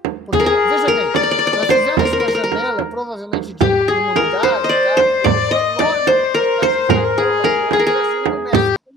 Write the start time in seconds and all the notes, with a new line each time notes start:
0.05 frame drum
0.33 G#4, frame drum
0.40 A#4
0.46 G#4
0.87 A#4, frame drum
1.14 D5, frame drum
1.23 D5
1.31 D5
1.39 D5
1.47 D5
1.53 D5
1.63 D5
1.69 C5, frame drum
1.97 A#4, frame drum
2.05 A#4
2.13 A#4
2.20 A#4
2.28 A#4
2.35 A#4
2.44 A#4
2.52 frame drum
2.79 frame drum
3.33 frame drum
3.61 G4, frame drum, darbuka dum
3.88 G#4
4.16 A#4, darbuka tek, frame drum
4.43 C5, darbuka tek, frame drum
4.64 D#5
4.69 D5
4.97 C5, darbuka tek, frame drum
5.24 D5, frame drum, darbuka dum
5.51 D#5, darbuka ka
5.79 D5, darbuka tek, frame drum
6.07 C5, darbuka tek, frame drum
6.34 A#4
6.62 C5, darbuka tek, frame drum
6.89 A#4, darbuka dum, frame drum
6.96 G#4
7.04 A#4
7.18 G#4
7.44 A#4, darbuka tek, frame drum
7.71 G#4, darbuka tek, frame drum
7.80 A#4
7.87 G#4
8.26 darbuka tek, frame drum
8.53 G4, darbuka dum, frame drum